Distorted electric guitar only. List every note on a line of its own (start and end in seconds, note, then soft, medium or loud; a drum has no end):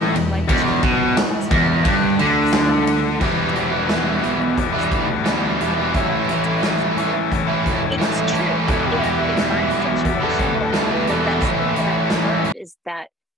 0.00 0.14 A2 medium
0.15 0.42 E2 medium
0.48 0.81 E2 loud
0.83 1.16 B2 loud
1.17 muted distorted electric guitar stroke medium
1.51 1.84 E2 loud
1.84 2.18 G2 loud
2.19 3.20 D3 medium
3.20 4.57 E3 medium
3.20 4.55 G3 medium
3.20 4.56 B3 medium
3.20 4.59 E4 medium
4.57 5.94 E3 medium
4.57 5.92 G3 medium
4.57 5.93 B3 medium
4.57 5.96 E4 medium
5.94 7.29 A2 medium
5.94 7.32 E3 medium
5.94 7.30 A3 medium
5.94 7.30 C#4 medium
5.94 7.34 E4 medium
7.31 8.66 A2 medium
7.31 8.68 E3 medium
7.31 8.67 A3 medium
7.31 8.68 C#4 medium
7.31 8.70 E4 medium
8.68 10.04 E3 medium
8.68 10.03 G3 medium
8.68 10.03 B3 medium
8.68 10.06 E4 medium
10.05 11.42 E3 medium
10.05 11.40 G3 medium
10.05 11.41 B3 medium
10.05 11.44 E4 medium
11.42 12.52 A2 medium
11.42 12.52 E3 medium
11.42 12.52 A3 medium
11.42 12.52 C#4 medium
11.42 12.52 E4 medium